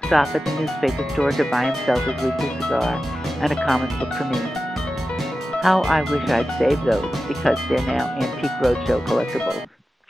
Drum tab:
HH |xxxxxxxxx|xxxxxxxxx|xxxxxxxxx|xxxxxxxxx|
SD |--o---ooo|--o-ooo-o|-oo---o--|--oo-oo--|
BD |o---oo---|o---oo---|o---oo---|o---oo---|

HH |xxxxxxxxx|
SD |--o--ooo-|
BD |o---oo---|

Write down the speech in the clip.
stop at the newspaper store to buy himself his weekly cigar and a comic book for me. How I wish I'd saved those, because they're now Antique Roadshow collectibles.